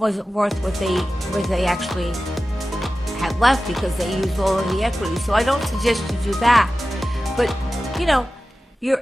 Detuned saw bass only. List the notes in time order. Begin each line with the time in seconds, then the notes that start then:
0.51 D#2
0.86 D#2
1.09 D#2
1.33 D#2
1.44 D#2
1.56 D#2
1.79 D#2
1.91 D#2
2.14 D#2
2.26 D#2
2.37 G#1
2.72 G#1
2.95 G#1
3.19 G#1
3.30 G#1
3.42 G#1
3.65 G#1
3.77 G#1
4.00 G#2
4.12 G#1
4.23 D#2
4.58 D#2
4.81 D#2
5.05 D#2
5.16 D#2
5.28 D#2
5.51 D#2
5.63 D#2
5.86 D#2
5.98 D#2
6.09 C2
6.44 C2
6.68 C2
6.91 C2
7.02 C2
7.14 C2
7.37 C2
7.49 C2
7.72 C2
7.84 C2
7.95 D#2